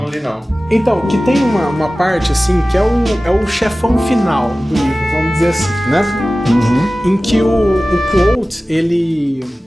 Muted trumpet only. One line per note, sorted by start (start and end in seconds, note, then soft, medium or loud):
0.52 1.98 A#4 medium
1.96 3.08 G4 medium
3.07 3.87 F4 medium
3.89 3.97 F#4 medium
3.96 4.61 G4 medium
4.77 5.65 A4 medium
5.64 6.21 G#4 medium
6.20 6.52 G4 medium
6.51 7.19 B4 medium
7.35 8.35 D5 loud